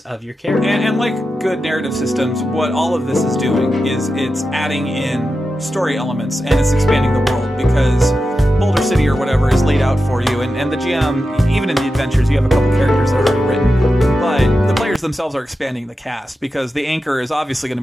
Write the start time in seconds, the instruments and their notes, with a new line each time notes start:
0.47 analog synth pad G2 A3 B3 F#4, felt piano D3 G3
0.52 felt piano A3 B3
0.57 felt piano F#4
3.12 felt piano D3 G3 A3 B3
3.17 felt piano F#4
3.48 felt piano G2 D#3 G3, analog synth pad G3
3.52 analog synth pad G2 D#3 C4, felt piano A#3 C4
3.57 felt piano G4
6.51 fingered electric bass G1, analog synth pad G3 A4 B4 F#5, felt piano D4 B4, cajon bass
6.88 felt piano A3 B3 C4 F#4 A4
7.27 cajon slap
7.64 fingered electric bass B1, felt piano B3 G4
8.01 felt piano D4 B4, cajon bass
8.39 fingered electric bass G1, cajon bass
8.58 fingered electric bass G2
8.77 felt piano A3 B3 F#4, muted fingered electric bass stroke, cajon slap
8.95 fingered electric bass G1, cajon bass
9.33 fingered electric bass G#1
9.51 fingered electric bass G1, felt piano G3 C4 F4, analog synth pad C4 D#4 G4, cajon bass
10.27 cajon slap
10.64 fingered electric bass F1
11.01 fingered electric bass G1, cajon bass
11.39 fingered electric bass A1, cajon bass
11.77 cajon slap
11.95 cajon bass
12.14 fingered electric bass G#1, cajon bass
12.51 fingered electric bass G1, analog synth pad G3 D4 F#4 A4 B4, felt piano G3 A3 D4 F#4 B4, cajon bass
12.88 felt piano C4 A4, cajon slap
13.19 felt piano G#4
13.25 felt piano D4 A4, cajon slap
13.64 fingered electric bass B1
13.82 felt piano B3 G4
14.00 felt piano D4 A4, cajon bass
14.39 fingered electric bass G1, felt piano G3 A3 D4 F#4, cajon bass
14.58 fingered electric bass G2
14.77 muted fingered electric bass stroke, cajon slap